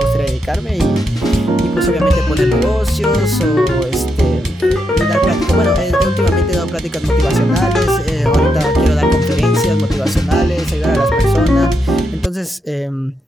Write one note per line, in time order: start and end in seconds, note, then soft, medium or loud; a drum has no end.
0.00 0.27 A#1 medium
0.00 0.27 C#5 medium
0.00 ride medium
0.27 0.53 C#2 medium
0.27 hi-hat pedal medium
0.27 ride medium
0.43 kick soft
0.43 ride soft
0.53 0.79 D#2 medium
0.53 ride medium
0.69 kick medium
0.80 1.05 G2 loud
0.80 0.94 F3 medium
0.80 0.94 A#3 medium
0.80 0.94 C#4 medium
0.80 0.94 D#4 medium
0.80 0.94 G4 medium
0.80 hi-hat pedal soft
0.80 ride medium
0.96 snare soft
0.96 ride soft
1.06 1.20 A#2 medium
1.06 ride medium
1.15 snare soft
1.21 1.46 F3 medium
1.21 1.46 G#3 medium
1.21 1.46 A#3 medium
1.21 1.46 C#4 medium
1.21 1.46 G#4 medium
1.21 muted upright bass stroke soft
1.21 snare soft
1.32 1.58 G#2 medium
1.32 hi-hat pedal medium
1.32 ride medium
1.47 1.82 F3 medium
1.47 1.82 A#3 medium
1.47 1.82 C#4 medium
1.47 1.82 D#4 medium
1.47 1.82 A#4 medium
1.58 1.72 D#2 medium
1.58 ride medium
1.73 1.86 F4 medium
1.73 muted upright bass stroke soft
1.83 2.09 C#2 medium
1.83 hi-hat pedal soft
1.83 mid tom soft
1.89 2.01 A#4 medium
2.00 2.11 C#5 loud
2.00 mid tom medium
2.10 2.35 C2 medium
2.10 2.26 C5 medium
2.10 kick medium
2.10 crash medium
2.27 2.37 D#4 soft
2.36 2.60 B1 medium
2.36 2.52 F#4 medium
2.36 hi-hat pedal medium
2.36 ride medium
2.51 2.61 F#3 medium
2.51 2.61 A#3 medium
2.51 2.61 C4 medium
2.51 2.62 D#4 medium
2.51 2.62 G#4 medium
2.51 2.64 A#4 medium
2.51 ride soft
2.61 2.87 C2 medium
2.61 3.03 C5 medium
2.61 ride medium
2.87 3.13 D#2 medium
2.87 hi-hat pedal soft
2.87 ride medium
3.04 3.14 A#4 medium
3.04 ride soft
3.13 3.39 G#1 medium
3.13 ride medium
3.19 3.31 G#4 medium
3.32 3.42 B3 soft
3.40 3.65 A#1 medium
3.40 3.56 D#4 medium
3.40 hi-hat pedal soft
3.40 ride medium
3.57 3.67 F#4 medium
3.66 3.80 B1 medium
3.66 3.77 F4 medium
3.66 ride medium
3.81 muted upright bass stroke soft
3.81 ride soft
3.92 4.18 C#2 loud
3.92 4.06 F#3 medium
3.92 4.06 G#3 soft
3.92 4.07 B3 medium
3.92 4.07 D#4 medium
3.92 4.07 G#4 medium
3.92 hi-hat pedal soft
3.92 ride medium
4.08 ride soft
4.18 4.44 D#2 medium
4.18 4.32 F3 medium
4.18 4.32 A#3 soft
4.18 4.32 C#4 soft
4.18 4.33 D#4 medium
4.18 4.33 G4 medium
4.18 ride medium
4.44 4.70 F2 medium
4.44 hi-hat pedal soft
4.44 ride medium
4.60 4.72 F#4 medium
4.60 ride soft
4.70 4.96 G2 medium
4.70 ride medium
4.76 4.88 G4 medium
4.89 4.98 A#4 medium
4.96 5.21 G#2 medium
4.96 hi-hat pedal soft
4.96 ride medium
5.01 5.13 D#5 medium
5.12 5.27 C#5 medium
5.12 ride soft
5.22 5.36 G2 medium
5.22 5.36 F3 medium
5.22 5.36 G3 medium
5.22 5.36 A#3 medium
5.22 5.36 D4 medium
5.22 5.37 G4 medium
5.22 ride medium
5.27 5.39 D5 medium
5.31 snare soft
5.38 5.50 F4 soft
5.38 muted upright bass stroke soft
5.38 snare soft
5.48 5.74 F2 medium
5.48 5.62 F3 medium
5.48 5.62 G3 medium
5.48 5.63 A#3 medium
5.48 5.63 D4 medium
5.48 5.63 G4 medium
5.48 hi-hat pedal soft
5.48 ride medium
5.53 5.66 A#4 medium
5.64 5.75 D5 medium
5.64 ride soft
5.74 5.99 C3 medium
5.74 ride medium
5.78 5.91 E5 medium
5.90 6.02 C#5 loud
5.90 kick medium
6.00 6.26 G2 loud
6.00 hi-hat pedal soft
6.00 ride medium
6.05 6.17 C5 medium
6.16 6.28 A#4 medium
6.16 ride soft
6.26 6.52 F2 medium
6.26 6.40 F3 medium
6.26 6.40 G#3 soft
6.26 6.40 C4 soft
6.26 6.40 D#4 medium
6.26 6.40 G#4 medium
6.26 ride medium
6.32 6.54 G#4 medium
6.42 kick soft
6.52 6.77 E2 medium
6.52 6.66 F3 medium
6.52 6.66 G#3 soft
6.52 6.67 C4 soft
6.52 6.67 D#4 medium
6.52 6.67 G#4 medium
6.52 hi-hat pedal soft
6.52 ride medium
6.68 ride soft
6.78 7.03 D#2 medium
6.78 ride medium
6.94 ride medium
7.04 7.28 C2 loud
7.04 hi-hat pedal medium
7.10 7.22 A#4 medium
7.20 7.31 G4 medium
7.20 snare soft
7.20 ride soft
7.29 7.55 A#1 medium
7.29 7.44 F3 medium
7.29 7.44 A#3 medium
7.29 7.44 C4 medium
7.29 7.44 D4 medium
7.29 7.44 G#4 medium
7.29 ride medium
7.36 7.48 G#4 loud
7.49 7.58 C4 medium
7.55 7.81 G#1 medium
7.55 hi-hat pedal soft
7.55 ride medium
7.62 7.75 F4 medium
7.71 7.84 G#4 medium
7.71 ride soft
7.81 8.07 A#1 medium
7.81 ride medium
7.88 7.95 G4 medium
8.07 8.16 C2 loud
8.07 hi-hat pedal soft
8.07 ride medium
8.16 8.24 A#1 medium
8.24 8.33 G#1 medium
8.24 8.35 A#4 medium
8.33 8.58 D#2 medium
8.33 8.48 F3 medium
8.33 8.48 A#3 medium
8.33 8.48 C#4 medium
8.33 8.48 D#4 medium
8.33 8.48 G4 medium
8.33 ride medium
8.39 8.62 C5 loud
8.59 8.84 C#2 medium
8.59 snare soft
8.59 hi-hat pedal soft
8.59 ride medium
8.64 8.87 A#4 medium
8.75 8.85 F3 medium
8.75 8.85 A#3 medium
8.75 8.85 C#4 medium
8.75 8.85 D#4 medium
8.75 8.86 G4 medium
8.75 kick medium
8.75 ride soft
8.85 9.11 D#2 medium
8.85 ride medium
9.01 9.11 F3 medium
9.01 9.11 A#3 medium
9.01 9.11 C#4 medium
9.01 9.11 D#4 medium
9.01 9.12 G4 medium
9.01 9.36 A#4 loud
9.11 9.37 F2 medium
9.11 hi-hat pedal soft
9.11 ride medium
9.20 snare soft
9.27 snare soft
9.27 ride soft
9.38 9.63 A#2 medium
9.38 ride medium
9.43 9.55 G#4 medium
9.53 9.89 A#4 medium
9.53 snare soft
9.64 9.89 G#2 medium
9.64 hi-hat pedal medium
9.64 ride medium
9.79 ride soft
9.90 10.15 G2 medium
9.90 snare medium
10.05 snare medium
10.15 10.41 F2 loud
10.15 snare medium
10.15 hi-hat pedal soft
10.31 10.41 F3 medium
10.31 10.41 A#3 medium
10.31 10.41 C#4 medium
10.31 10.41 D#4 medium
10.31 10.41 G4 medium
10.31 kick medium
10.31 crash medium
10.42 10.67 D#2 medium
10.57 snare soft
10.67 10.93 C#2 medium
10.67 hi-hat pedal soft
10.67 ride medium
10.84 10.93 F3 medium
10.84 10.93 A#3 medium
10.84 10.93 C#4 medium
10.84 10.94 D#4 medium
10.84 10.94 G4 medium
10.84 ride soft
10.94 11.18 A#1 medium
10.94 11.10 C#5 medium
10.94 ride medium
11.09 11.21 A#4 medium
11.09 kick soft
11.19 11.45 G#1 loud
11.19 hi-hat pedal medium
11.19 ride medium
11.24 11.37 G4 medium
11.35 11.47 D#4 medium
11.35 ride soft
11.46 11.71 A#1 medium
11.46 11.62 C#4 medium
11.46 ride medium
11.63 11.69 F4 medium
11.71 11.97 C2 medium
11.71 hi-hat pedal medium
11.71 ride medium
11.87 11.97 F3 medium
11.87 11.97 A#3 medium
11.87 11.97 C#4 medium
11.87 11.97 D#4 medium
11.87 11.97 G4 medium
11.98 12.23 C#2 medium
11.98 ride medium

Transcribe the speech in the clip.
gustaría dedicarme y, y pues obviamente poner negocios o este, dar pláticas, bueno, eh, últimamente he dado pláticas motivacionales, eh, ahorita quiero dar conferencias motivacionales, ayudar a las personas. Entonces, eh,